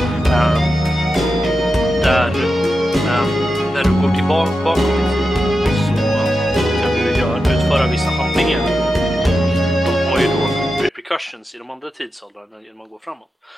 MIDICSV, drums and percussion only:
0, 0, Header, 1, 2, 480
1, 0, Start_track
1, 0, Tempo, 600601
1, 201, Time_signature, 6, 3, 24, 8
1, 8704, End_track
2, 0, Start_track
2, 0, Title_t, "Drums"
2, 198, Note_on_c, 9, 51, 74
2, 203, Note_on_c, 9, 36, 110
2, 278, Note_off_c, 9, 51, 0
2, 283, Note_off_c, 9, 36, 0
2, 441, Note_on_c, 9, 51, 41
2, 521, Note_off_c, 9, 51, 0
2, 681, Note_on_c, 9, 51, 51
2, 761, Note_off_c, 9, 51, 0
2, 911, Note_on_c, 9, 51, 60
2, 928, Note_on_c, 9, 38, 103
2, 991, Note_off_c, 9, 51, 0
2, 1008, Note_off_c, 9, 38, 0
2, 1154, Note_on_c, 9, 51, 37
2, 1234, Note_off_c, 9, 51, 0
2, 1390, Note_on_c, 9, 51, 54
2, 1392, Note_on_c, 9, 36, 85
2, 1470, Note_off_c, 9, 51, 0
2, 1472, Note_off_c, 9, 36, 0
2, 1628, Note_on_c, 9, 51, 72
2, 1631, Note_on_c, 9, 36, 100
2, 1708, Note_off_c, 9, 51, 0
2, 1711, Note_off_c, 9, 36, 0
2, 1869, Note_on_c, 9, 51, 41
2, 1949, Note_off_c, 9, 51, 0
2, 2107, Note_on_c, 9, 51, 54
2, 2187, Note_off_c, 9, 51, 0
2, 2337, Note_on_c, 9, 51, 59
2, 2355, Note_on_c, 9, 38, 106
2, 2417, Note_off_c, 9, 51, 0
2, 2434, Note_off_c, 9, 38, 0
2, 2593, Note_on_c, 9, 51, 36
2, 2605, Note_on_c, 9, 38, 30
2, 2673, Note_off_c, 9, 51, 0
2, 2685, Note_off_c, 9, 38, 0
2, 2837, Note_on_c, 9, 51, 55
2, 2917, Note_off_c, 9, 51, 0
2, 3069, Note_on_c, 9, 51, 73
2, 3075, Note_on_c, 9, 36, 112
2, 3149, Note_off_c, 9, 51, 0
2, 3155, Note_off_c, 9, 36, 0
2, 3326, Note_on_c, 9, 51, 41
2, 3406, Note_off_c, 9, 51, 0
2, 3564, Note_on_c, 9, 51, 51
2, 3644, Note_off_c, 9, 51, 0
2, 3796, Note_on_c, 9, 51, 56
2, 3813, Note_on_c, 9, 38, 116
2, 3876, Note_off_c, 9, 51, 0
2, 3893, Note_off_c, 9, 38, 0
2, 4043, Note_on_c, 9, 51, 39
2, 4123, Note_off_c, 9, 51, 0
2, 4282, Note_on_c, 9, 36, 85
2, 4284, Note_on_c, 9, 51, 54
2, 4362, Note_off_c, 9, 36, 0
2, 4364, Note_off_c, 9, 51, 0
2, 4521, Note_on_c, 9, 51, 72
2, 4522, Note_on_c, 9, 36, 103
2, 4601, Note_off_c, 9, 51, 0
2, 4602, Note_off_c, 9, 36, 0
2, 4762, Note_on_c, 9, 51, 40
2, 4842, Note_off_c, 9, 51, 0
2, 4999, Note_on_c, 9, 51, 52
2, 5079, Note_off_c, 9, 51, 0
2, 5227, Note_on_c, 9, 51, 55
2, 5245, Note_on_c, 9, 38, 108
2, 5307, Note_off_c, 9, 51, 0
2, 5325, Note_off_c, 9, 38, 0
2, 5478, Note_on_c, 9, 51, 36
2, 5558, Note_off_c, 9, 51, 0
2, 5715, Note_on_c, 9, 36, 86
2, 5718, Note_on_c, 9, 51, 56
2, 5795, Note_off_c, 9, 36, 0
2, 5797, Note_off_c, 9, 51, 0
2, 5954, Note_on_c, 9, 36, 114
2, 5955, Note_on_c, 9, 51, 73
2, 6034, Note_off_c, 9, 36, 0
2, 6035, Note_off_c, 9, 51, 0
2, 6199, Note_on_c, 9, 51, 41
2, 6279, Note_off_c, 9, 51, 0
2, 6432, Note_on_c, 9, 51, 53
2, 6512, Note_off_c, 9, 51, 0
2, 6665, Note_on_c, 9, 51, 52
2, 6682, Note_on_c, 9, 38, 117
2, 6744, Note_off_c, 9, 51, 0
2, 6762, Note_off_c, 9, 38, 0
2, 6920, Note_on_c, 9, 51, 40
2, 7000, Note_off_c, 9, 51, 0
2, 7155, Note_on_c, 9, 36, 88
2, 7161, Note_on_c, 9, 51, 59
2, 7235, Note_off_c, 9, 36, 0
2, 7241, Note_off_c, 9, 51, 0
2, 7394, Note_on_c, 9, 36, 109
2, 7396, Note_on_c, 9, 51, 76
2, 7474, Note_off_c, 9, 36, 0
2, 7476, Note_off_c, 9, 51, 0
2, 7637, Note_on_c, 9, 51, 40
2, 7717, Note_off_c, 9, 51, 0
2, 7882, Note_on_c, 9, 51, 51
2, 7962, Note_off_c, 9, 51, 0
2, 8117, Note_on_c, 9, 51, 55
2, 8135, Note_on_c, 9, 38, 106
2, 8197, Note_off_c, 9, 51, 0
2, 8214, Note_off_c, 9, 38, 0
2, 8371, Note_on_c, 9, 51, 38
2, 8383, Note_on_c, 9, 38, 32
2, 8451, Note_off_c, 9, 51, 0
2, 8463, Note_off_c, 9, 38, 0
2, 8615, Note_on_c, 9, 51, 53
2, 8695, Note_off_c, 9, 51, 0
2, 8704, End_track
0, 0, End_of_file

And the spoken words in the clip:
Ehm, där ehm, när du går tillbaka bakåt i tiden så kan du ju göra, utföra vissa handlingar och de har ju då repercussions i de andra tidsåldrarna genom att gå framåt.